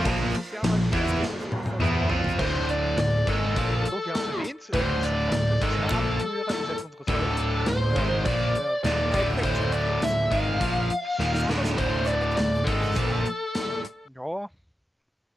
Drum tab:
CC |----------------|x---------------|----------------|----------------|
RD |x-x-x-x---------|----------------|----------------|----------------|
HH |----------------|--x-x-x-x-x-x-x-|x-x-x-x-x-x-x-x-|x-x-x-x-x-x-x-x-|
SD |----o---o-------|----o-------o---|----o-------o---|----o-------o---|
T1 |----------oo----|----------------|----------------|----------------|
T2 |------------o---|----------------|----------------|----------------|
FT |--------------oo|----------------|----------------|----------------|
BD |o-----o---------|o-----o-o-------|o-----o-o-------|o-----o-o-----o-|

CC |----------------|----------------|
RD |----------------|----------------|
HH |x-x-x-x-x-x-----|x-x-x-x-x-x-x-x-|
SD |----o-------oooo|----o-------o---|
T1 |----------------|----------------|
T2 |----------------|----------------|
FT |----------------|----------------|
BD |o-----o-o-------|o-----o-o-------|